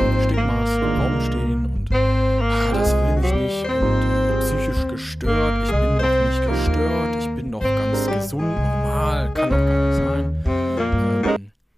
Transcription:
Already playing: grand piano F3 A#3 D#4 G4, tenor saxophone C4 C5
0.01 upright bass G#1
0.34 tenor saxophone A#3 A#4
0.81 grand piano D#3 G#3 D4 F4
0.96 upright bass C2
1.75 upright bass G1
1.90 upright bass G#1, tenor saxophone C4 C5
2.38 tenor saxophone A#3 A#4
2.71 grand piano G#3 C4 F4 G#4, tenor saxophone G#3 G#4
2.86 upright bass C2
3.16 tenor saxophone G4
3.22 tenor saxophone G3
3.33 upright bass D#2
3.64 tenor saxophone C5
3.69 tenor saxophone C4
3.80 upright bass G#1, grand piano F3 A#3 D#4 G4
4.29 grand piano G3 C4 F4 G#4
4.76 upright bass D#2
5.24 upright bass G1, tenor saxophone A#3 A#4
5.68 upright bass C2, tenor saxophone G#3 G#4
5.99 tenor saxophone C4 C5
6.47 grand piano F3 A#3 D#4 G4, tenor saxophone A#3 A#4
6.66 upright bass D#2
7.46 muted upright bass stroke
7.61 upright bass G#1, tenor saxophone C4 C5
7.92 grand piano G#3 D4 G4 A#4
8.07 tenor saxophone G3 G4
8.39 tenor saxophone G#3 G#4
8.56 upright bass C2
9.35 tenor saxophone D#3 D#4, muted upright bass stroke
9.46 tenor saxophone C3 C4
9.51 upright bass C#2, tenor saxophone C#3 C#4
9.98 upright bass D#2
10.45 upright bass F2, tenor saxophone C3 C4
10.77 tenor saxophone A#2 A#3
10.92 upright bass G2
11.23 tenor saxophone G#2, grand piano G#3 C#4 G4 A#4, muted upright bass stroke
11.28 tenor saxophone G#3

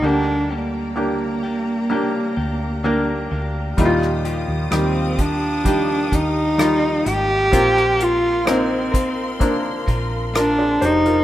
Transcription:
Already playing: string section D5
0.02 fingered electric bass D2, clean electric guitar D3 G3 A#3 D4 G4, felt piano D3 A#3 D4 G4, cello D4, string section G4 A#5
0.50 clean electric guitar D3 G3 A#3 D4 G4, cello A#3
0.96 felt piano A#3 D4 G4
1.43 clean electric guitar A#3 D4 G4
1.89 clean electric guitar G3 A#3 D4 G4, felt piano A#3 D4 G4
2.37 fingered electric bass D2, clean electric guitar A#3 D4 G4
2.84 clean electric guitar D3 G3 A#3 D4 G4, felt piano A#3 D4 A#4
3.31 fingered electric bass D2, clean electric guitar A#3 D4 G4
3.77 fingered electric bass D#2, felt piano A#2 G3 D#4 E4, clean electric guitar D#3 F3 A#3 F4 G4, string section F5 D#6, kick, closed hi-hat
3.85 felt piano F4
4.02 cross-stick
4.25 clean electric guitar D#3 F3 A#3 F4 G4, closed hi-hat
4.48 fingered electric bass D#2
4.71 fingered electric bass D#2, felt piano D#3 G3 G4, cello C4, cross-stick, closed hi-hat
5.18 clean electric guitar A#3 F4 G4, cello D4, kick, closed hi-hat
5.64 felt piano D#3 G3 G4, clean electric guitar F3 A#3 F4 G4, kick, closed hi-hat
6.11 fingered electric bass D#2, clean electric guitar A#3 F4 G4, cello D#4, kick, closed hi-hat
6.58 clean electric guitar D#3 F3 A#3 F4 G4, felt piano G3 D#4 F4, cross-stick, closed hi-hat
7.06 fingered electric bass G#1, clean electric guitar A#3 F4 G4, cello G4, closed hi-hat
7.51 fingered electric bass A#1, felt piano A#3 C4 F4, clean electric guitar A#3 C4 F4 A#4, string section A#4 C6, kick, closed hi-hat
7.77 cross-stick
7.99 clean electric guitar A#3 C4 F4 A#4, cello F4, closed hi-hat
8.46 felt piano A#3 C4 D#4, cross-stick, closed hi-hat
8.50 cello C4
8.92 clean electric guitar C4 F4 A#4, kick, closed hi-hat
9.39 clean electric guitar A#3 C4 F4 A#4, felt piano A#3 C4 D4, kick, closed hi-hat
9.86 fingered electric bass A#1, clean electric guitar C4 F4 A#4, kick, closed hi-hat
10.34 clean electric guitar A#3 C4 F4 A#4, cello D4, felt piano F4 A#4, cross-stick, closed hi-hat
10.58 felt piano G#4 D5
10.80 fingered electric bass F1, clean electric guitar C4 F4 A#4, felt piano G4 C5, closed hi-hat
10.85 cello D#4
11.05 felt piano F4 A#4, closed hi-hat

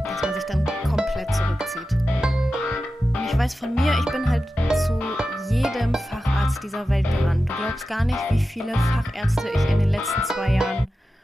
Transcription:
Already playing: five-string banjo E5
0.05 overdriven electric guitar D4 G4 A#4 E5
0.22 five-string banjo D5, muted fingered electric bass stroke
0.36 muted overdriven electric guitar stroke
0.53 fingered electric bass D2
0.66 overdriven electric guitar D4 G4 A#4 G5, five-string banjo D5
0.84 fingered electric bass D2, muted overdriven electric guitar stroke
0.98 five-string banjo E5
1.15 muted fingered electric bass stroke, muted overdriven electric guitar stroke
1.29 fingered electric bass G1, overdriven electric guitar D4 G4 A#4 E5
1.46 muted overdriven electric guitar stroke
1.60 five-string banjo D5, muted overdriven electric guitar stroke
1.77 muted overdriven electric guitar stroke
1.91 fingered electric bass A#1
2.08 fingered electric bass B1, overdriven electric guitar D4 G4 A#4 E5
2.23 fingered electric bass C2, five-string banjo C5
2.53 overdriven electric guitar D4 G4 A#4 E5, five-string banjo A#4
2.71 muted fingered electric bass stroke
2.84 muted overdriven electric guitar stroke
3.02 fingered electric bass A#1
3.15 overdriven electric guitar D4 G4 A#4 G5
3.33 fingered electric bass C2, muted overdriven electric guitar stroke
3.63 muted overdriven electric guitar stroke
3.77 fingered electric bass E2, overdriven electric guitar D4 G4 A#4 E5
3.96 muted overdriven electric guitar stroke
4.07 five-string banjo D5, muted fingered electric bass stroke, muted overdriven electric guitar stroke
4.26 fingered electric bass D2, muted overdriven electric guitar stroke
4.57 fingered electric bass E1, overdriven electric guitar D4 G4 A#4 E5
4.70 five-string banjo D#5
5.01 overdriven electric guitar C4 G4 A4 D#5
5.19 five-string banjo D5, muted fingered electric bass stroke
5.32 muted overdriven electric guitar stroke
5.50 fingered electric bass A1
5.64 overdriven electric guitar C4 G4 A4 F5, five-string banjo F5
5.81 fingered electric bass A1, muted overdriven electric guitar stroke
5.94 five-string banjo G5
6.12 muted overdriven electric guitar stroke, muted fingered electric bass stroke
6.25 fingered electric bass C2, overdriven electric guitar C4 G4 A4 D#5
6.43 muted overdriven electric guitar stroke
6.56 muted overdriven electric guitar stroke
6.74 muted overdriven electric guitar stroke
6.88 fingered electric bass C2
7.05 fingered electric bass E1, overdriven electric guitar C4 G4 A4 D#5
7.20 fingered electric bass F1
7.50 overdriven electric guitar C4 G4 A4 D#5
7.69 muted fingered electric bass stroke
7.81 muted overdriven electric guitar stroke
7.99 fingered electric bass F1
8.12 overdriven electric guitar C4 G4 A4 F5
8.30 fingered electric bass G1, muted overdriven electric guitar stroke
8.60 muted overdriven electric guitar stroke
8.74 fingered electric bass A#1, overdriven electric guitar C4 G4 A4 D#5
8.91 muted overdriven electric guitar stroke
9.05 muted overdriven electric guitar stroke, muted fingered electric bass stroke
9.23 fingered electric bass A1, muted overdriven electric guitar stroke
9.37 five-string banjo A#4
9.55 fingered electric bass F#1, overdriven electric guitar C4 G4 A4 D#5
9.69 fingered electric bass G1
9.98 overdriven electric guitar F4 A4 B4 E5
10.17 muted fingered electric bass stroke
10.30 five-string banjo B4, muted overdriven electric guitar stroke
10.47 fingered electric bass B1
10.60 overdriven electric guitar F4 A4 B4 F5, five-string banjo B4
10.78 fingered electric bass B1, muted overdriven electric guitar stroke

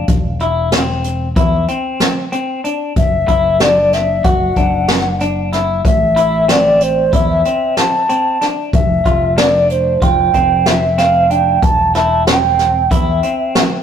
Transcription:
0.08 fingered electric bass E1, kick, closed hi-hat
0.40 clean electric guitar E4, closed hi-hat
0.72 clean electric guitar C4, snare, closed hi-hat
1.04 closed hi-hat
1.36 fingered electric bass E2, clean electric guitar E4, kick, closed hi-hat
1.68 clean electric guitar C4, closed hi-hat
2.00 snare, closed hi-hat
2.32 clean electric guitar C4, closed hi-hat
2.64 clean electric guitar D4, closed hi-hat
2.96 fingered electric bass F#1, ocarina E5, kick, closed hi-hat
3.28 fingered electric bass F#1, clean electric guitar E4, kick, closed hi-hat
3.60 clean electric guitar D4, ocarina D5, snare, closed hi-hat
3.93 ocarina E5, snare, closed hi-hat
4.24 fingered electric bass F#1, clean electric guitar F#4, ocarina F#5, kick, closed hi-hat
4.56 fingered electric bass F#1, clean electric guitar D4, kick, closed hi-hat
4.88 snare, closed hi-hat
5.20 clean electric guitar D4, closed hi-hat
5.53 clean electric guitar E4, snare, closed hi-hat
5.85 fingered electric bass A1, ocarina E5, kick, closed hi-hat
6.16 clean electric guitar E4, closed hi-hat
6.48 clean electric guitar C4, ocarina D5, snare, closed hi-hat
6.81 ocarina C5, closed hi-hat
7.13 fingered electric bass E2, clean electric guitar E4, ocarina E5, kick, closed hi-hat
7.45 clean electric guitar C4, closed hi-hat
7.77 ocarina A5, snare, closed hi-hat
8.09 clean electric guitar C4, closed hi-hat
8.41 clean electric guitar D4, snare, closed hi-hat
8.73 fingered electric bass F1, ocarina E5, kick, closed hi-hat
9.05 fingered electric bass F1, clean electric guitar F4, kick, closed hi-hat
9.38 clean electric guitar D4, ocarina D5, snare, closed hi-hat
9.70 ocarina C5, closed hi-hat
10.02 fingered electric bass F1, clean electric guitar F4, ocarina G5, kick, closed hi-hat
10.34 fingered electric bass F1, clean electric guitar C4, kick, closed hi-hat
10.66 ocarina E5, snare, closed hi-hat
10.98 clean electric guitar C4, ocarina F5, snare, closed hi-hat
11.30 clean electric guitar D4, ocarina G5, closed hi-hat
11.63 fingered electric bass E1, ocarina A5, kick, closed hi-hat
11.95 clean electric guitar E4, ocarina A5, snare, closed hi-hat
12.26 clean electric guitar C4, ocarina G5, snare, closed hi-hat
12.59 snare, closed hi-hat
12.91 fingered electric bass E2, clean electric guitar E4, ocarina E5, kick, closed hi-hat
13.23 clean electric guitar C4, closed hi-hat
13.55 snare, closed hi-hat

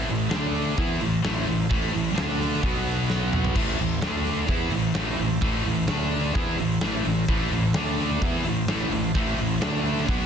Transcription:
Already playing: tonewheel organ E4 C5 A5
0.07 fingered electric bass A1, distorted electric guitar A2 E3, open hi-hat
0.28 fingered electric bass D2, distorted electric guitar D3 A3 D4, tonewheel organ D4 A4, snare
0.55 open hi-hat
0.77 fingered electric bass E2, distorted electric guitar E3 B3 E4, tonewheel organ E4 C5, kick, open hi-hat
1.01 fingered electric bass A1, distorted electric guitar A2 E3, open hi-hat
1.22 fingered electric bass A1, distorted electric guitar A2 E3 A3, snare, open hi-hat
1.48 fingered electric bass A1, distorted electric guitar A2 E3, open hi-hat
1.70 fingered electric bass A1, distorted electric guitar A2 E3 A3, kick, open hi-hat
1.94 fingered electric bass A1, distorted electric guitar A2 E3, open hi-hat
2.15 fingered electric bass D2, distorted electric guitar D3 A3 D4, tonewheel organ D4 A4, snare
2.41 snare, open hi-hat
2.53 snare
2.62 fingered electric bass B1, distorted electric guitar B2 F#3 B3, tonewheel organ B4 B5, kick, open hi-hat
2.66 tonewheel organ F#4
2.86 open hi-hat
3.10 snare
3.33 mid tom
3.45 floor tom
3.53 fingered electric bass A1, distorted electric guitar A2 E3 A3, tonewheel organ E4 C5 A5, kick, crash
3.79 fingered electric bass A1, distorted electric guitar A2 E3, open hi-hat
4.02 fingered electric bass D2, distorted electric guitar D3 A3 D4, tonewheel organ D4 A4, snare, open hi-hat
4.26 snare, open hi-hat
4.45 fingered electric bass E2, tonewheel organ E4 C5, kick, open hi-hat
4.50 distorted electric guitar E3 B3 E4
4.70 fingered electric bass A1, distorted electric guitar A2, open hi-hat
4.75 distorted electric guitar E3
4.95 fingered electric bass A1, distorted electric guitar A2 E3 A3, snare, open hi-hat
5.19 fingered electric bass A1, distorted electric guitar A2 E3, open hi-hat
5.42 fingered electric bass A1, distorted electric guitar A2 E3 A3, kick, open hi-hat
5.65 fingered electric bass A1, distorted electric guitar A2 E3, open hi-hat
5.88 fingered electric bass D2, distorted electric guitar D3 A3 D4, tonewheel organ D4 A4, snare, open hi-hat
6.12 open hi-hat
6.35 fingered electric bass E2, distorted electric guitar E3 B3 E4, tonewheel organ E4 C5, kick
6.58 fingered electric bass A1, distorted electric guitar A2 E3, open hi-hat
6.81 fingered electric bass A1, distorted electric guitar A2 E3 A3, snare, open hi-hat
7.05 fingered electric bass A1, distorted electric guitar A2 E3, open hi-hat
7.28 fingered electric bass A1, distorted electric guitar A2 E3 A3, kick, open hi-hat
7.51 fingered electric bass A1, distorted electric guitar A2 E3, open hi-hat
7.74 fingered electric bass D2, distorted electric guitar D3 A3 D4, tonewheel organ D4 A4 A5, snare
7.99 snare, open hi-hat
8.21 fingered electric bass E2, distorted electric guitar E3 B3 E4, tonewheel organ E4 C5, kick, open hi-hat
8.44 fingered electric bass A1, distorted electric guitar A2 E3, open hi-hat
8.67 fingered electric bass A1, distorted electric guitar A2 E3 A3, snare, open hi-hat
8.91 fingered electric bass A1, distorted electric guitar A2 E3, open hi-hat
9.15 fingered electric bass A1, distorted electric guitar A2 E3 A3, kick, open hi-hat
9.37 fingered electric bass A1, distorted electric guitar A2 E3, open hi-hat
9.60 fingered electric bass D2, distorted electric guitar D3 A3 D4, tonewheel organ D4 A4, snare
9.85 open hi-hat
9.98 snare
10.06 fingered electric bass B1, distorted electric guitar B2 F#3 B3, tonewheel organ F#4 B4 B5, kick, open hi-hat

